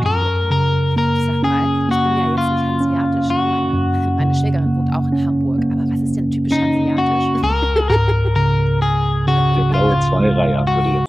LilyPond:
<<
  \new Staff \with { instrumentName = "Clean electric guitar" } { \time 4/4 \key fis \major \tempo 4 = 65 ais'8 ais'8 ais'8 gis'8 fis'8 eis'4 fis'8~ | fis'2~ fis'8 r8 dis'8 fis'8 | ais'8 ais'8 ais'8 gis'8 fis'8 eis'4 fis'8 | }
  \new Staff \with { instrumentName = "Tine electric piano" } { \clef bass \time 4/4 \key fis \major fis,8 cis8 ais8 cis'8 ais4 cis'4 | fis,8 cis8 ais8 cis'8 ais4 cis'4 | cis,8 gis,8 cis4 cis4 gis4 | }
>>